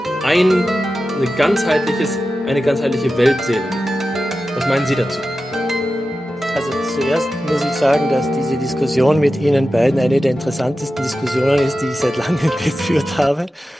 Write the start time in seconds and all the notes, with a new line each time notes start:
0.05 D#3 D4 F#4 C5
0.21 D5
0.35 D4 F#4 C5 D#5
0.49 A#3 F4 A4 F5
0.66 G3 E5
0.84 G4
0.94 A#3 F4 A4 A#4
1.09 D5
1.25 D3 E5
1.42 A#3 F4 A4 F5
1.56 G5
1.71 A#3 F4 A4 A5
1.87 G3 A#3 F4 A4 A#5
2.04 D5
2.17 A#3 F4 A4
2.47 D3
2.62 A#3 F4 A4
2.92 D5
3.08 C4 D#4 A#4 D5 D#5
3.26 G5
3.37 D#4 A#4 D5 F5
3.53 A5
3.69 G3 A#5
3.85 D#4 A#4 D5 A5
4.00 G5
4.13 F#4 A4 D#5 F5
4.31 F3 F#5
4.48 D#5
4.59 F#4 A4 D#5 F5
4.77 E5
4.91 C3 D#5
5.06 F#4 A4 D#5 E5
5.23 F5
5.38 F#5
5.51 A#3 D4 A4 C5 G5
5.69 C6
5.81 D4 A4 C5
6.11 F3
6.28 D4 A4 C5
6.42 E5
6.55 D4 A4 C5 C#5
6.72 A#3 D4 A4 C5 D5
6.88 F4
7.01 D4 A4 C5
7.16 C5
7.32 F3 D5
7.48 D4 A4 C5 E5
7.61 F5
7.76 F#5
7.93 E3 A#3 D4 G4 G5
8.22 A#3 D4 G4
8.53 E3
8.69 A#3 D4 G4
8.96 G3 C#4 E4
9.13 A2
9.43 G3 C#4 E4
9.74 E3
9.90 G3 C#4 E4
10.36 D3 C4 F4 A4
10.79 C4 F4 A4
10.96 A2 F5
11.12 C4 F4 A4 G5
11.27 F5
11.40 C4 F4 A4
11.56 D3 C4 F4 A4 E5
11.99 C4 F4 A4 D5
12.16 A2
12.32 C4 F4 A4
12.47 C5
12.61 F3 B3 E4
12.77 G2 B4
13.21 F3 B3 E4 D5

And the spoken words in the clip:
ein eine, ganzheitliches, eine ganzheitliche Weltseele gibt? Was meinen Sie dazu? Also zuerst muss ich sagen, dass diese Diskussion mit Ihnen beiden eine der interessantesten Diskussionen ist, die ich seit langem geführt habe.